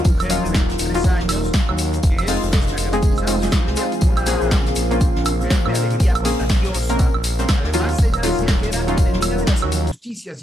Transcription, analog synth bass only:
X:1
M:4/4
L:1/16
Q:"Swing 16ths" 1/4=121
K:Bbm
V:1 name="Analog synth bass" clef=bass
E,,,3 E,,,3 E,,,3 E,,,3 z E,,3 | F,,,3 F,,,3 F,,,3 F,,,3 z C,, z2 | B,,,3 B,,,3 B,,,3 B,,,3 z B,,3 | B,,,3 B,,,3 B,,,3 B,,,3 z E,,3 |
E,,,3 E,,,3 E,,,3 E,,,3 z E,,3 |]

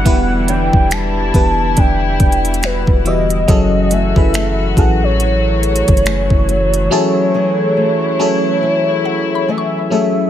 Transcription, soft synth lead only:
X:1
M:4/4
L:1/16
Q:"Swing 16ths" 1/4=70
K:F#dor
V:1 name="Soft synth lead"
f2 =g2 a4 g4 B2 d2- | d2 e4 f c8- c- | c12 e4 |]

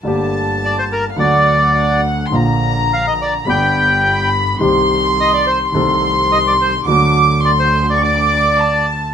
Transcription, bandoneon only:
X:1
M:4/4
L:1/16
Q:1/4=105
K:Gm
V:1 name="Bandoneon"
z4 d c B2 d6 z2 | z4 f e d2 g6 z2 | z4 e d c2 z4 e d c2 | z4 d c2 d d6 z2 |]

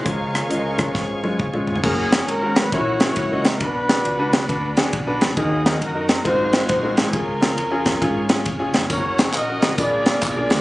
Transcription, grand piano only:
X:1
M:4/4
L:1/16
Q:"Swing" 1/4=136
K:F#
V:1 name="Grand piano"
[G,CEc]3 z [G,CEd] z [G,CEc]3 z [G,CEc]2 z [G,CEc]2 z | [CFA] z [CFc]2 z [CFA]2 z [A,C=EFc] z [A,CEFG]2 z [A,CEFd]2 z | [=DFB] z [DF=d]2 z [DFB]2 z [DFB] z [DFG]2 z [DFB]2 z | [DFA] z [DFA]2 z [DFA]2 z [G,^B,EFA] z [G,B,EF^B]2 z [G,B,EFA]2 z |
[CEG] z [CEG]2 z [CEG]2 z [CEG] z [CEG]2 z [CEG]2 z | [CFA] z [CFG]2 z [CFA]2 z [A,=DEGB] z [A,DEGA]2 z [A,DEG=d]2 z |]
V:2 name="Grand piano" clef=bass
C,6 z8 z2 | z8 A,,6 z2 | B,,6 z8 z2 | D,6 z2 G,,6 z2 |
C,6 z8 z2 | z8 A,,6 z2 |]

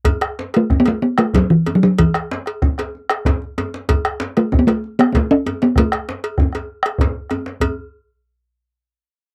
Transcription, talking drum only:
X:1
M:12/8
L:1/16
Q:3/8=128
K:A
V:1 name="Talking drum"
z6 A,3 B, A,2 B,2 A,2 F,2 E,3 F, F,2 | E,4- E,/2 z16 z3 z/2 | z6 A,3 B, A,4 B,3/2 B,/2 A,2 C4 B,2 | A,16- A,4 z4 |
z24 |]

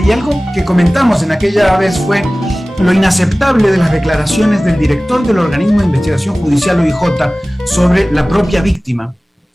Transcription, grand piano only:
X:1
M:4/4
L:1/8
Q:"Swing" 1/4=219
K:C
V:1 name="Grand piano"
b a g ^f =f A c f- | f z4 ^f g a | b g e c B e z2 | z A c e f B z2 |
z8 | z8 | z8 | z8 |]
V:2 name="Grand piano"
[G,CEF] z4 [G,CEG] z2 | z3 [A,B,DF]3 [A,B,DF]2 | [G,B,DE]3 z [G,B,CE] z3 | z6 z [C,,E,G,B,D]- |
[C,,E,G,B,D]2 [E,G,B,CD] z3 [E,G,B,CD]2 | z3 [F,G,_B,_D_E] z2 [F,G,B,DF] z | z8 | [F,A,B,DF]3 z [E,^G,B,D^G] z3 |]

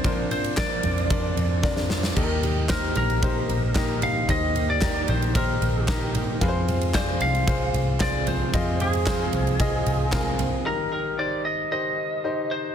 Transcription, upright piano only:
X:1
M:4/4
L:1/8
Q:1/4=113
K:Eb
V:1 name="Upright piano"
[DBc]2 [DBd]2 [DBd]2 [DBd]2 | [EG=AB]2 [EGc]2 [EGc]2 [EGB]2 | [EGc]2 [EGB]2 [EGc]2 [EGB]2 | [FA_c=c]2 [FAd]2 [FAc]2 [FAc]2 |
[FAe]2 [FAc]2 [FAe]2 [FAB]2 | [EGB] [EGB] [EGc]2 [EGc]2 [EGc]2 |]
V:2 name="Upright piano" clef=bass
B,,3 z4 z | E,3 z4 z | E,3 z4 z | z8 |
z8 | E,3 z4 z |]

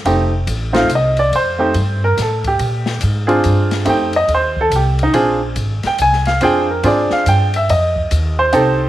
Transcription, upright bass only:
X:1
M:3/4
L:1/8
Q:"Swing" 1/4=142
K:Bb
V:1 name="Upright bass" clef=bass
F,,,2 A,,,2 C,,2 | F,,2 G,,2 A,,2 | B,,2 _A,,2 G,,2 | F,,2 E,,2 C,,2 |
B,,,2 _A,,, z C,,2 | F,,2 _A,, z G,,2 | F,,2 E,,2 C,,2 |]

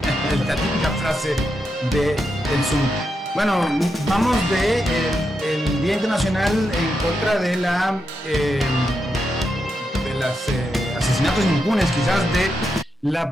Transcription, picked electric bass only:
X:1
M:4/4
L:1/8
Q:1/4=112
K:Cm
V:1 name="Picked electric bass" clef=bass
C,,, C,,, E,,, C,,, z C,,, z C,,, | C,,, C,,, A,,, z4 C,,, | C,,, C,,, E,,, C,,, z C,,, z C,,, | C,,, C,,, A,,, z4 C,,, |
C,,, C,,, E,,, C,,, z C,,, z C,,, | C,,, C,,, A,,, z B,,,2 D,,, E,,, |]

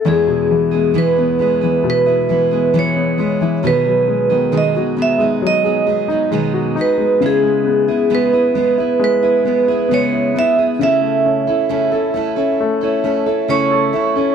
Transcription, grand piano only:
X:1
M:4/4
L:1/16
Q:1/4=67
K:E
V:1 name="Grand piano"
E,, B,, E, G, E, B, G, E, B,, E E, G, E, B, G, E, | B,, F, G, D, G, F B, G, F, G G, D G, F D G, | C, G, B, E B, E B, E G, E B, E B, E B, E | C, A, C E C A E C A, c C E C A E C |]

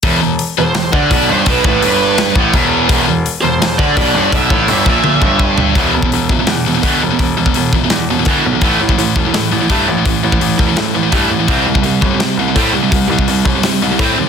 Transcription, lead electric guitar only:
X:1
M:4/4
L:1/8
Q:1/4=168
K:Em
V:1 name="Lead electric guitar"
z3 c2 d2 c | B B4 z3 | z3 c2 d2 d | e6 z2 |
z8 | z8 | z8 | z8 |
z8 | z8 |]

